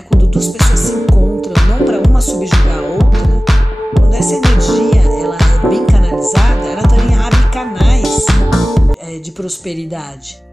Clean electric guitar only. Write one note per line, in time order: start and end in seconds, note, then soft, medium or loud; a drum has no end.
0.36 0.49 F3 loud
0.36 0.49 D4 loud
0.36 0.50 G4 loud
0.36 0.50 A4 loud
0.60 muted clean electric guitar stroke soft
0.73 0.84 F3 medium
0.73 0.82 D4 medium
0.73 0.84 G4 medium
0.73 0.84 A4 medium
0.84 1.13 D4 medium
0.84 1.14 A4 medium
0.84 1.14 A#4 medium
1.21 1.45 D4 loud
1.21 1.46 A4 medium
1.21 1.46 A#4 loud
1.69 muted clean electric guitar stroke medium
1.79 2.19 D4 medium
1.79 2.20 F#4 medium
1.79 2.20 C5 medium
2.28 2.41 D4 loud
2.28 2.42 F#4 loud
2.28 2.42 C5 loud
2.52 muted clean electric guitar stroke soft
2.65 2.89 D4 medium
2.65 2.90 F#4 medium
2.65 2.90 C5 medium
3.13 3.37 G2 loud
3.13 3.37 A#3 medium
3.13 3.38 F4 loud
3.13 3.38 A4 loud
3.61 muted clean electric guitar stroke medium
3.72 muted clean electric guitar stroke soft
4.20 4.33 F3 loud
4.20 4.33 D4 medium
4.20 4.34 G4 medium
4.20 4.34 A4 loud
4.44 muted clean electric guitar stroke soft
4.57 4.68 F3 medium
4.57 4.66 D4 medium
4.57 4.68 G4 medium
4.57 4.69 C5 medium
4.68 4.97 D4 medium
4.68 4.98 A4 medium
4.68 4.98 A#4 loud
5.04 5.29 D4 loud
5.04 5.30 A4 loud
5.04 5.30 A#4 loud
5.53 muted clean electric guitar stroke medium
5.64 6.03 D4 medium
5.64 6.04 F#4 medium
5.64 6.04 C5 medium
6.12 6.25 D4 loud
6.12 6.26 F#4 loud
6.12 6.26 C5 loud
6.36 muted clean electric guitar stroke soft
6.49 6.73 D4 medium
6.49 6.74 F#4 medium
6.49 6.74 C5 medium
6.97 7.21 G2 loud
6.97 7.21 A#3 loud
6.97 7.22 F4 loud
6.97 7.22 A4 loud
7.45 muted clean electric guitar stroke medium
7.56 muted clean electric guitar stroke soft
8.04 8.17 D4 loud
8.04 8.18 G4 medium
8.04 8.18 A4 loud
8.28 muted clean electric guitar stroke soft
8.41 8.51 D4 medium
8.41 8.52 G4 medium
8.41 8.51 A4 medium
8.52 8.81 D4 medium
8.52 8.82 A4 medium
8.52 8.82 A#4 medium
8.89 8.94 D4 loud
8.89 8.94 A4 medium
8.89 8.94 A#4 loud